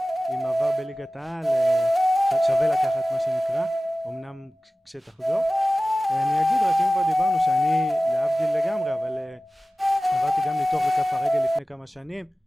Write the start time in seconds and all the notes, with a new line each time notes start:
0.00 F#5
0.09 E5
0.16 F#5
0.25 E5
0.32 F#5
0.41 E5
1.44 E5
1.96 F#5
2.16 G5
2.32 E5
2.73 F#5
2.84 E5
5.22 E5
5.50 G5
5.79 A5
6.00 G5 A5
7.11 F#5
7.90 E5
9.80 G5
10.02 F#5
10.28 G5
10.44 F#5
11.26 E5